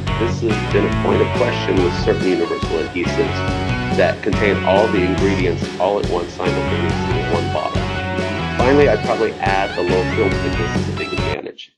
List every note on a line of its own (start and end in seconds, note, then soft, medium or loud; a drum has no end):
0.07 0.28 F#1 medium
0.07 0.27 F#2 loud
0.07 0.28 F#3 loud
0.07 kick loud
0.07 open hi-hat medium
0.28 0.49 F#1 medium
0.28 0.46 F#2 medium
0.49 0.70 B1 loud
0.49 0.69 B2 medium
0.49 0.70 B3 loud
0.49 snare loud
0.49 open hi-hat medium
0.70 1.11 A1 loud
0.70 1.13 A2 loud
0.70 1.13 A3 loud
0.70 kick medium
0.92 kick loud
0.92 open hi-hat medium
1.12 1.34 F#1 loud
1.12 1.34 F#2 medium
1.12 1.34 F#3 loud
1.32 1.75 A1 loud
1.32 1.76 A2 loud
1.32 1.76 A3 loud
1.32 snare loud
1.32 open hi-hat medium
1.77 1.97 F#1 medium
1.77 1.96 F#2 medium
1.77 1.98 F#3 loud
1.77 1.99 A4 loud
1.77 kick loud
1.77 snare loud
1.77 open hi-hat medium
1.97 2.19 F#1 medium
1.97 2.15 F#2 medium
1.97 kick medium
2.03 2.43 F#4 medium
2.20 snare loud
2.20 open hi-hat medium
2.45 2.64 C#5 loud
2.62 2.85 F#4 loud
2.62 kick loud
2.62 snare loud
2.62 open hi-hat medium
3.03 3.25 C#2 medium
3.03 3.25 C#3 loud
3.03 3.26 C#4 loud
3.03 snare loud
3.03 open hi-hat medium
3.09 3.27 E4 medium
3.25 3.67 F#1 loud
3.25 3.68 F#2 loud
3.25 3.68 F#3 medium
3.25 4.10 F#4 medium
3.48 kick loud
3.48 snare loud
3.48 open hi-hat medium
3.68 3.89 B1 medium
3.68 3.90 B2 loud
3.68 3.90 B3 loud
3.68 kick medium
3.90 4.11 F#1 medium
3.90 4.08 F#2 medium
3.90 snare loud
3.90 open hi-hat medium
4.33 4.53 F#1 loud
4.33 4.54 F#2 medium
4.33 4.52 F#3 loud
4.33 kick loud
4.33 snare loud
4.33 open hi-hat medium
4.54 4.94 F#2 medium
4.54 4.95 F#3 medium
4.54 4.96 F#4 loud
4.76 snare loud
4.76 open hi-hat medium
4.96 5.18 E2 loud
4.96 5.17 E3 loud
4.96 5.18 E4 loud
5.17 5.39 F#1 loud
5.17 5.37 F#2 loud
5.17 5.39 F#3 medium
5.17 kick loud
5.17 snare loud
5.17 crash loud
5.38 5.59 F#1 medium
5.38 5.56 F#2 medium
5.38 kick loud
5.61 snare loud
5.61 open hi-hat medium
6.03 kick loud
6.03 snare loud
6.03 open hi-hat medium
6.45 6.66 C#2 loud
6.45 6.67 C#3 medium
6.45 6.67 C#4 loud
6.45 snare loud
6.45 open hi-hat medium
6.67 7.07 F#1 loud
6.67 7.10 F#2 loud
6.67 7.10 F#3 loud
6.89 7.11 A4 loud
6.89 kick loud
6.89 snare loud
6.89 open hi-hat medium
7.10 7.31 B1 medium
7.10 7.31 B2 medium
7.10 7.31 B3 loud
7.10 7.53 F#4 medium
7.10 kick loud
7.32 7.52 F#1 medium
7.32 7.49 F#2 medium
7.32 snare loud
7.32 open hi-hat medium
7.57 7.76 C#5 loud
7.75 7.95 F#1 loud
7.75 7.96 F#2 medium
7.75 7.94 F#3 loud
7.75 7.97 F#4 loud
7.75 kick loud
7.75 snare loud
7.75 open hi-hat medium
7.96 8.37 F#2 loud
7.96 8.38 F#3 medium
7.96 8.38 F#4 loud
8.18 snare loud
8.18 open hi-hat medium
8.22 8.41 E4 medium
8.39 8.59 E2 medium
8.39 8.60 E3 medium
8.39 8.60 E4 loud
8.39 9.23 F#4 loud
8.59 8.80 F#1 loud
8.59 8.80 F#2 medium
8.59 8.82 F#3 loud
8.59 kick loud
8.59 snare loud
8.59 crash loud
8.82 9.02 F#1 medium
8.82 8.99 F#2 medium
8.82 kick medium
9.03 snare loud
9.03 open hi-hat medium
9.46 9.68 F#5 loud
9.46 kick loud
9.46 snare loud
9.46 open hi-hat medium
9.70 9.90 A5 loud
9.88 10.09 C#2 loud
9.88 10.09 C#3 loud
9.88 10.09 C#4 loud
9.88 10.14 A5 medium
9.88 snare loud
9.88 open hi-hat medium
10.09 10.51 F#1 medium
10.09 10.52 F#2 loud
10.09 10.52 F#3 loud
10.14 10.32 C#6 loud
10.31 10.74 A#5 loud
10.31 kick loud
10.31 snare loud
10.31 open hi-hat medium
10.53 10.73 B1 loud
10.53 10.74 B2 loud
10.53 10.74 B3 loud
10.53 kick loud
10.74 10.95 F#1 medium
10.74 10.92 F#2 medium
10.74 snare loud
10.74 open hi-hat medium
10.98 11.34 E5 loud
11.17 11.34 F#1 loud
11.17 11.34 F#2 loud
11.17 11.34 F#3 loud
11.17 kick loud
11.17 snare loud
11.17 open hi-hat medium